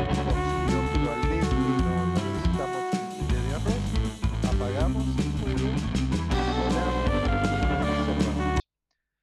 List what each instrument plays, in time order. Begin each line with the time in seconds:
0.08 fingered electric bass C#2, clean electric guitar D3 A3 C#4 F#4
0.13 snare
0.28 fingered electric bass D2, clean electric guitar D3, kick, open hi-hat
0.34 trumpet F#4
0.49 open hi-hat
0.57 fingered electric bass D2, clean electric guitar D3
0.65 fingered electric bass C2, clean electric guitar C3, trumpet A4, snare, open hi-hat
0.85 fingered electric bass D2, clean electric guitar D3, open hi-hat
0.95 fingered electric bass D3, clean electric guitar D4, kick
1.04 muted clean electric guitar stroke, muted fingered electric bass stroke, open hi-hat
1.23 fingered electric bass D2, clean electric guitar D3, kick, open hi-hat
1.33 fingered electric bass D2, clean electric guitar D3
1.41 trumpet F#4, snare, open hi-hat
1.51 fingered electric bass C3, clean electric guitar C4, kick
1.61 open hi-hat
1.79 fingered electric bass F2, clean electric guitar F3, kick, open hi-hat
1.97 open hi-hat
2.16 fingered electric bass G2, clean electric guitar G3, trumpet E4, snare, open hi-hat
2.35 fingered electric bass D2, clean electric guitar D3, open hi-hat
2.44 fingered electric bass F2, clean electric guitar F3, kick
2.53 trumpet F#4, open hi-hat
2.73 open hi-hat
2.92 snare, open hi-hat
3.11 open hi-hat
3.20 fingered electric bass D2, clean electric guitar D3
3.29 fingered electric bass A1, clean electric guitar A2, kick, open hi-hat
3.49 open hi-hat
3.57 fingered electric bass A1, clean electric guitar A2
3.66 fingered electric bass G1, clean electric guitar G2, snare, open hi-hat
3.85 fingered electric bass A1, clean electric guitar A2, open hi-hat
3.93 fingered electric bass A2, clean electric guitar A3, kick
4.03 muted clean electric guitar stroke, muted fingered electric bass stroke, open hi-hat
4.22 fingered electric bass A1, clean electric guitar A2, kick, open hi-hat
4.33 fingered electric bass A1, clean electric guitar A2
4.43 snare, open hi-hat
4.51 fingered electric bass G2, clean electric guitar G3, kick
4.61 open hi-hat
4.79 fingered electric bass C2, clean electric guitar C3, kick, open hi-hat
5.00 open hi-hat
5.18 fingered electric bass D2, clean electric guitar D3, snare, open hi-hat
5.37 fingered electric bass A1, clean electric guitar A2, open hi-hat
5.46 fingered electric bass C2, clean electric guitar C3
5.54 fingered electric bass C2, clean electric guitar C3, snare
5.73 fingered electric bass D2, clean electric guitar D3, snare
5.83 fingered electric bass A1, clean electric guitar A2
5.92 fingered electric bass C2, clean electric guitar C3, snare
6.12 fingered electric bass E2, clean electric guitar E3, snare
6.30 fingered electric bass B1, clean electric guitar B2 F#3 B3 D4 F#4, trumpet G4, kick, crash
6.53 trumpet A4
6.69 trumpet C5, snare, open hi-hat
7.05 fingered electric bass G1, clean electric guitar G3 B3 D4 A4, trumpet D5, kick, open hi-hat
7.25 fingered electric bass G1, trumpet F5, kick
7.43 snare, open hi-hat
7.63 fingered electric bass D2, clean electric guitar D3 F#3 A3 D4 E4, kick
7.82 fingered electric bass D2, trumpet D5, open hi-hat
8.20 snare, open hi-hat
8.40 trumpet F#4
8.56 clean electric guitar A2, open hi-hat